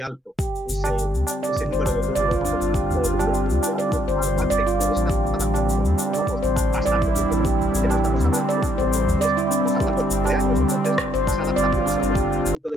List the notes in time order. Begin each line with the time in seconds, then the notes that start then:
0.38 D3 G4, kick, shaker
0.55 C4, shaker
0.68 G1 G3, shaker
0.84 G4, tabla na, shaker
0.99 shaker
1.13 D2, shaker
1.22 F4
1.27 tabla na, shaker
1.43 D5, tabla tin, shaker
1.56 kick, shaker
1.72 G1 C5, shaker
1.86 kick, tabla na, shaker
2.03 shaker
2.15 G1 D5, shaker
2.31 F4, kick, tabla tin, shaker
2.45 D4, tabla ge, shaker
2.61 G1, shaker
2.74 G4, kick, shaker
2.91 tabla ge, shaker
3.04 G1, shaker
3.19 G4, tabla na, shaker
3.34 shaker
3.49 D2, shaker
3.63 tabla na, shaker
3.78 D5, tabla tin, shaker
3.92 kick, tabla na, shaker
4.08 G1 C5, shaker
4.23 shaker
4.36 tabla ge, shaker
4.50 G1 D5, shaker
4.67 F4, tabla tin, shaker
4.80 D4, shaker
4.96 A1, tabla tin, shaker
5.09 G4, kick, shaker
5.27 shaker
5.39 A1, shaker
5.54 G4, tabla na, shaker
5.69 shaker
5.84 E2, shaker
5.98 tabla na, shaker
6.10 E4 D5
6.14 tabla tin, shaker
6.27 kick, shaker
6.43 A1 C5, shaker
6.56 kick, tabla na, shaker
6.73 shaker
6.86 A1 D5, shaker
7.01 E4, kick, tabla tin, shaker
7.15 D4, tabla ge, shaker
7.31 A1, shaker
7.45 G4, kick, shaker
7.60 tabla ge, shaker
7.74 A1, shaker
7.90 G4, tabla na, shaker
8.04 shaker
8.19 E2, shaker
8.33 tabla na, shaker
8.49 D5, tabla tin, shaker
8.62 kick, tabla na, shaker
8.78 A1 C5, shaker
8.93 shaker
9.08 tabla ge, shaker
9.21 D5, shaker
9.37 E4, tabla tin, shaker
9.51 D4, shaker
9.66 tabla tin, shaker
9.80 G4, kick, shaker
9.97 shaker
10.10 G1, shaker
10.25 G4, tabla na, shaker
10.40 shaker
10.55 D2, shaker
10.68 F4, tabla na, shaker
10.84 D5, shaker
10.98 kick, cross-stick, shaker
11.14 G1 C5, shaker
11.27 kick, tabla na, tabla tin, shaker
11.44 shaker
11.56 G1 D5, shaker
11.72 F4, kick, shaker
11.86 D4, tabla na, shaker
12.02 G1, tabla tin, shaker
12.15 G4, kick, shaker
12.32 tabla tin, shaker
12.45 G1, shaker